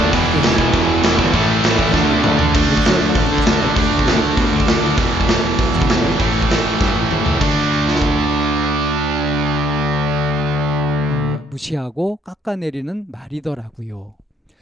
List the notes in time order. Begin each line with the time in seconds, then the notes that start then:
Already playing: D3 A3 D4
0.00 D#2 D3 A3
0.12 E1 E2 B2 E3, kick, crash
0.42 E1, snare, crash
0.57 E1 E2 B2 E3, kick
0.72 E1 E2 B2 E3, kick, crash
1.01 E1 E2 B2 E3, snare, crash
1.18 G1 E2 B2 E3, kick
1.32 A1 A2 E3 A3, kick, crash
1.64 A1, snare, crash
1.77 A1 A2 E3 A3, kick
1.92 D2 D3 A3 D4, kick, snare
2.24 D2, mid tom
2.38 D3 A3 D4, floor tom
2.54 D2 D3 A3 D4, kick, crash
2.70 D2
2.77 kick
2.85 D2, snare, open hi-hat
3.01 D2
3.15 A1, kick, open hi-hat
3.32 D3
3.38 kick
3.46 D2, snare, open hi-hat
3.59 A1 D3 A3 D4
3.75 D2 D3 A3 D4, kick, open hi-hat
3.92 D2
3.99 kick
4.07 D2, snare, open hi-hat
4.22 D2
4.37 B2, kick, open hi-hat
4.52 D2
4.60 kick
4.67 D2, snare, open hi-hat
4.82 D2 D3 A3 D4
4.97 E1 E2 B2 E3, kick, open hi-hat
5.13 E1
5.21 kick
5.28 E1, snare, open hi-hat
5.43 E1
5.59 B1, kick, open hi-hat
5.73 E2
5.82 kick
5.89 E1, snare, open hi-hat
6.03 G1 E2 B2 E3
6.18 A1 A2 E3 A3, kick, open hi-hat
6.34 A1
6.42 kick
6.50 A1, snare, open hi-hat
6.65 A1
6.81 G2, kick, snare
6.96 A1
7.11 A1, mid tom
7.24 C#2 A2 E3 A3, floor tom
7.39 D2 D3 A3 D4, kick, crash
7.88 snare
7.95 snare
8.02 kick